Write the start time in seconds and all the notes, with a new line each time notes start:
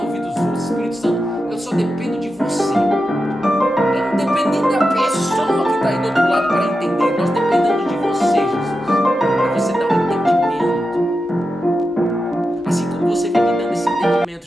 Already playing: F4 F5
0.01 D3 A#3
0.36 F1 F2
0.69 D3 A#3
1.04 A#1 A#2
1.37 D3 A#3
1.71 F1 F2
2.05 D3 A#3
2.39 G1 G2
2.59 G4 G5
2.75 G3 A#3 D4 F4 F5
2.91 G4 G5
3.08 D1 D2
3.43 G3 A#3 D4 D5 D6
3.60 C5 C6
3.77 C2 C3 A#4 A#5
4.12 G3 C4 E4
4.27 D5 D6
4.45 G1 G2
4.63 C5 C6
4.80 G3 C4 E4 E5 E6
4.98 C5 C6
5.14 F1 F2
5.31 A4 A5
5.48 F3 C4 D#4 G4 G5
5.65 A4 A5
5.81 C2 C3
6.15 F3 C4 D#4 F5 F6
6.33 D#5 D#6
6.50 A#1 A#2 D5 D6
6.83 F3 A#3 D4
7.00 C5 C6
7.18 F1 F2
7.36 A#4 A#5
7.52 F3 A#3 D4 F4 F5
7.69 G4 G5
7.85 G1 G2
8.03 G4 G5
8.20 G3 A#3 D4 F4 F5
8.37 G4 G5
8.53 D1 D2
8.88 G3 A#3 D4 D5 D6
9.05 C5 C6
9.21 C2 C3 A#4 A#5
9.38 C5 C6
9.55 G3 A#3 E4
9.74 A#4 A#5
9.90 F1 F2 A4 A5
10.09 G4 G5
10.25 F3 C4 F4 F5
10.42 A4 A5
10.60 A#1 A#2 A#4 A#5
10.94 F3 D4 F4
11.29 F1 F2
11.62 F3 D4 F4
11.96 A#1 A#2
12.31 F3 D4 F4
12.66 F1 F2
13.00 F3 D4 F4
13.35 A#2 D4 A#4 D5 F5
13.69 F3 A#3 D4
13.87 A#5
14.02 F2 A#4 D5 G5
14.21 F5